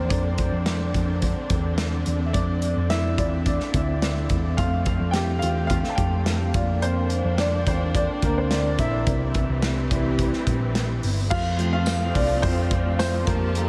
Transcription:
Already playing: D3 F3 A#3 C4 D4 A#4 C5 D5
0.09 F2 D4 D5, kick, closed hi-hat
0.38 kick, closed hi-hat
0.52 F2
0.66 snare, closed hi-hat
0.94 F2, kick, closed hi-hat
1.22 kick, closed hi-hat
1.50 E2, kick, closed hi-hat
1.78 snare, closed hi-hat
2.06 E2, closed hi-hat
2.26 E5
2.33 F2 D4 D5, kick, closed hi-hat
2.62 closed hi-hat
2.76 F2
2.90 E4 E5, snare, closed hi-hat
3.18 E2 C4 D4 E4 F4 D5, kick, closed hi-hat
3.46 D4 D5, kick, closed hi-hat
3.60 snare
3.74 D2 E4 E5, kick, closed hi-hat
4.02 snare, closed hi-hat
4.29 E2, kick, closed hi-hat
4.57 F2 A3 C4 F4 F5, kick, closed hi-hat
4.86 kick, closed hi-hat
5.00 F2
5.11 G4 G5, snare, closed hi-hat
5.39 E2 F5, closed hi-hat
5.43 F4
5.67 A3 C4 F4 F5, kick, closed hi-hat
5.84 snare
5.90 A5
5.95 F2 G4 G5, kick, closed hi-hat
6.26 snare, closed hi-hat
6.53 F2 A#3 D4 F4, kick, closed hi-hat
6.82 C4 C5, closed hi-hat
7.10 closed hi-hat
7.24 F2
7.38 D4 D5, snare, closed hi-hat
7.67 E2 C4 C5, kick, closed hi-hat
7.95 D4 D5, kick, closed hi-hat
8.22 D2 A#3 A#4, kick, closed hi-hat
8.37 C4 C5
8.51 D4 D5, snare, closed hi-hat
8.79 A#1 E4 E5, kick, closed hi-hat
9.07 C2 E3 G3 C4, kick, closed hi-hat
9.34 kick, closed hi-hat
9.50 C2
9.62 snare, closed hi-hat
9.91 C2 G3 C4 E4, kick, closed hi-hat
10.19 kick, closed hi-hat
10.33 snare
10.47 A#1, kick, closed hi-hat
10.75 snare, closed hi-hat
11.03 G1, open hi-hat
11.30 F2 F3 A3 C4 F4 F5, kick, crash
11.58 F3 A3 C4, hi-hat pedal, open hi-hat
11.73 F4 F5
11.86 snare, hi-hat pedal, open hi-hat, tambourine
12.14 C2 D4 D5, kick, hi-hat pedal, open hi-hat
12.42 F2 F3 A3 C4 C5, kick, hi-hat pedal, open hi-hat
12.71 kick, hi-hat pedal, open hi-hat
12.99 C4 C5, snare, hi-hat pedal, open hi-hat, tambourine
13.27 F2 A#3 D4 G4 A#4 A5, kick, hi-hat pedal, open hi-hat
13.55 G3 A#3 A4, hi-hat pedal, open hi-hat

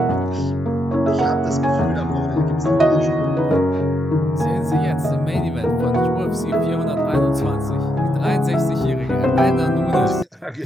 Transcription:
Already playing: E2 B2 E3 G#3 E4 F#4 G#4 A#4 C#5 D#5 E5 F#5
0.09 F#2
0.38 C#3
0.66 A#3
0.91 C#4 E4 C#5
1.06 G#4 E5
1.19 A#4 F#5
1.23 A#3
1.50 C#3
1.63 C#5 G#5
1.79 E2
2.10 C#3
2.36 D#3
2.64 E3 E4 C#5
2.79 F#4 D#5
2.92 D#3
3.21 C#3
3.37 D#4 B4
3.51 F#2 C#4 A#4
3.80 C#3
4.11 D#3
4.40 A#3 G#5
4.72 D#3 F#5
5.04 C#3 D#5
5.35 E2
5.64 B2 A#3 A#4
5.80 B3 B4
5.94 E3 F#4 B4 F#5
6.26 G#3
6.52 E3 E4 G#4 E5
6.84 G#3
6.97 D#4 D#5
7.13 C#2 C#4 E4 G#4 C#5
7.41 G#2
7.70 C#3
7.97 E3 G#5
8.25 G#3 F#5
8.54 E3 E5
8.80 C2
9.09 G2 B3 B4
9.24 C4 C5
9.35 C3 G4 E5 G5
9.66 E3
9.93 G3 F#4 C5 F#5

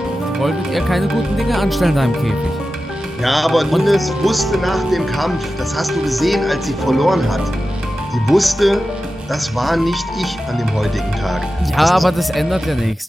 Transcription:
Already playing: A#3 C4 A#4 A#5
0.04 G2, high conga, low timbale, short guiro
0.20 D4 D5 D6, high conga, short guiro
0.35 high conga, high timbale, long guiro, claves
0.50 G4 G5 G6, high conga
0.65 C4, high conga, high timbale, short guiro, claves
0.79 D2 A#3 D4 D5 D6, high conga, high timbale, short guiro
0.95 high conga, long guiro
1.10 D4 G4 G5 G6, high conga, high timbale, claves
1.24 G1 C4, high conga, high timbale, short guiro
1.40 A#3 A#4 A#5, high timbale, short guiro
1.54 G3 G4 G5, high timbale, claves
1.69 D4 D5 D6, high conga
1.84 high conga, high timbale, short guiro
1.99 D2 A#3 A#4 A#5, high conga, short guiro
2.14 D4 D5 D6, high conga, low conga, high timbale, long guiro, claves
2.29 A#3 A#4 A#5, high conga, high timbale
2.44 D#2, high conga, low timbale, short guiro
2.60 C#4 C#5 C#6, high conga, short guiro
2.74 high conga, high timbale, long guiro, claves
2.89 G4 G5 G6, high conga
3.04 high conga, high timbale, short guiro, claves
3.18 A#1 C#4 C#5 C#6, high conga, high timbale, short guiro
3.35 high conga, long guiro
3.49 C4 G4 G5 G6, high conga, high timbale, claves
3.64 D2 C#4, high conga, high timbale, low timbale, short guiro
3.78 A3 B3 A4 A5, high timbale, short guiro
3.94 F#3 C4 F#4 F#5, high conga, high timbale, long guiro, claves
4.05 C4 D#4, high conga
4.09 C5 C6
4.14 F#4
4.23 A4, high conga, high timbale, short guiro
4.39 A1 A3 G4 A4 A5, high conga, short guiro
4.53 C4 F#4 C5 C6, high conga, low conga, high timbale, long guiro, claves
4.69 A3 A4 A5, high conga, low conga, high timbale
4.83 G1, high conga, short guiro
4.99 D4 D5 D6, high conga, short guiro
5.14 high conga, high timbale, long guiro, claves
5.29 G4 G5 G6, high conga
5.44 high conga, high timbale, short guiro, claves
5.58 D2 D4 D5 D6, high conga, high timbale, short guiro
5.74 G4, high conga, long guiro
5.89 G4 G5 G6, high conga, high timbale, claves
6.03 G1, high conga, high timbale, low timbale, short guiro
6.18 A#3 D#4 A#4 A#5, high conga, high timbale, short guiro
6.33 G3 D4 G4 G5, high conga, high timbale, long guiro, claves
6.48 F3 D4 D5 D6, high conga
6.63 A3, high conga, high timbale, short guiro
6.78 D2 A3 C4 A4 A5, high conga, high timbale, short guiro
6.93 C4 C5 C6, high conga, low conga, high timbale, long guiro, claves
7.08 A3 A4 A5, high conga, low timbale
7.23 G1, high conga, low timbale, short guiro
7.38 D4 D5 D6, high conga, low timbale, short guiro
7.53 A3 A#3 F4, high conga, high timbale, long guiro, claves
7.68 high conga
7.83 C6, high conga, high timbale, short guiro, claves
7.97 D2 A5, high conga, high timbale, short guiro
8.13 A#5, high conga, long guiro
8.28 G5, high conga, high timbale, claves
8.42 G1 D5, high conga, high timbale, low timbale, short guiro
8.58 A#4, high timbale, short guiro
8.73 A3 A#3 F4 A4, high conga, high timbale, long guiro, claves
8.89 D5, high conga
9.03 high conga, high timbale, short guiro
9.17 D2, high conga, short guiro
9.34 high conga, low conga, high timbale, long guiro, claves
9.48 high conga, high timbale
9.63 G1, high conga, low timbale, short guiro
9.78 C6, high conga, short guiro
9.93 A#5, high conga, high timbale, long guiro, claves
10.08 A3 A#3 F4 A5, high conga
10.23 G5, high conga, high timbale, short guiro, claves
10.38 D2 E5, high conga, high timbale, short guiro
10.53 F5, high conga, long guiro
10.68 A4, high conga, high timbale, claves
10.82 G1 A3 A#3 F4 D5, high conga, high timbale, short guiro
10.98 F5, high conga, high timbale, short guiro
11.13 A3 A#3 F4 G5, high conga, high timbale, long guiro, claves
11.28 A5, high conga
11.43 G5, high conga, high timbale, short guiro
11.56 D2 F#5, high conga, short guiro
11.73 F5, high conga, low conga, high timbale, long guiro, claves
11.88 A3 A#3 F4 A4, high conga, high timbale
12.02 C2 D5, high conga, short guiro
12.18 D#5, high conga, short guiro
12.33 A#3 D#4 D5, high conga, high timbale, long guiro, claves
12.48 high conga
12.62 high conga, high timbale, short guiro, claves
12.77 G2, high conga, high timbale, short guiro

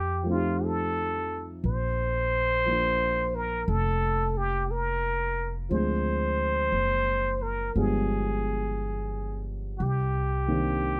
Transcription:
Already playing: F2 G4
0.23 F3 A3
0.29 C4 D#4 F4
0.34 G4
0.65 A4
1.64 A#1 C5
2.65 F3 A#3 D4
2.70 F4
3.35 A#4
3.68 F1 A4
4.37 G4
4.71 A#4
5.69 D2 F3 G#3 C4 D4 C5
5.74 G#4
6.72 F#1
7.42 A#4
7.76 G1 F3 G3 G#3 B3 D4 G#4
9.78 C2 F#4
9.83 G4
10.47 D#3 A#3 C4 D4
10.52 G4

